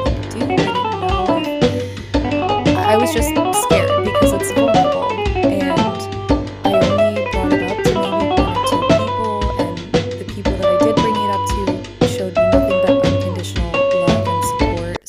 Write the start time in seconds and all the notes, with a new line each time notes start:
0.06 G1 D4, kick, ride
0.23 ride
0.40 D4, ride
0.50 F#4
0.58 G2 D4 G4, snare, ride
0.67 A#4
0.75 B4, ride
0.84 A4
0.92 G4, ride
1.02 F#4
1.08 G1 G4, kick, ride
1.19 F#4
1.26 D4 E4, ride
1.37 D#4
1.44 D4, ride
1.62 G2 B3, snare, ride
1.80 ride
1.97 G1, ride
2.14 G1 D4, kick, ride
2.24 B3
2.31 D4, ride
2.42 F#4
2.49 D4 G#4, ride
2.58 B3
2.66 G2 D4, snare, ride
2.76 F#4
2.83 G#4, ride
2.94 G#4
3.00 E4, ride
3.11 D#4
3.17 G1 D4, kick, ride
3.28 D#4
3.35 D4 E4, ride
3.45 F#4
3.53 G#4, snare, ride
3.63 B4
3.70 G2 B3 E5, snare, ride
3.80 C#5
3.88 D5, ride
3.98 F#4
4.05 G1 B4, ride
4.15 D5
4.22 G1 C#4 C#5, kick, ride
4.32 E4
4.40 G4, ride
4.50 B4
4.56 C#4 C#5, ride
4.68 E5
4.74 G2 C#4 F#5, snare, ride
4.85 D5
4.92 C#5, ride
5.02 B4
5.09 A4, ride
5.18 G#4
5.25 G1 G4, kick, ride
5.35 F#4
5.43 C#4 E4, ride
5.54 D4
5.60 C#4, ride
5.70 E4
5.77 G2 A3 A4, snare, ride
5.87 G4
5.95 ride
6.12 G1, ride
6.29 G1 D4, kick, ride
6.47 ride
6.64 D4 G5, ride
6.74 E5
6.81 G2 D4 C5, snare, ride
6.90 D5
6.98 E5, ride
7.16 C5, ride
7.26 B4
7.32 G1 A4, kick, ride
7.44 D4
7.50 D4 G4, ride
7.62 B4
7.68 A4, snare, ride
7.78 G4
7.85 G2 B3 F#4, kick, snare, ride
7.96 E4
8.03 G4, ride
8.12 E4
8.20 G1 D4, ride
8.31 F#4
8.37 G1 D4 G4, kick, ride
8.47 A4
8.55 B4, ride
8.64 C5
8.72 D4 B4, ride
8.82 C5
8.89 G2 D4 E5, snare, ride
8.99 C5
9.07 B4, ride
9.24 ride
9.41 G1, kick, ride
9.59 D4, ride
9.77 snare, ride
9.93 G2 B3, snare, ride
10.11 ride
10.28 G1, ride
10.45 G1 D4, kick, ride
10.62 D5, ride
10.80 D4, ride
10.97 G2 D4 B4, snare, ride
11.15 B4, ride
11.33 ride
11.49 G1, kick, ride
11.67 D4, ride
11.84 ride
12.01 G2 B3, snare, ride
12.18 ride
12.35 G1 E5, ride
12.52 G1 C#4, kick, ride
12.70 C#5, ride
12.87 C#4 C#5, ride
13.04 G2 C#4, snare, ride
13.21 ride
13.39 ride
13.56 G1, kick, ride
13.74 C#4 C#5, ride
13.91 ride
14.07 G2 A3, snare, ride
14.25 B4, ride
14.42 G1, ride
14.59 G1 D4 A4, kick, ride
14.77 ride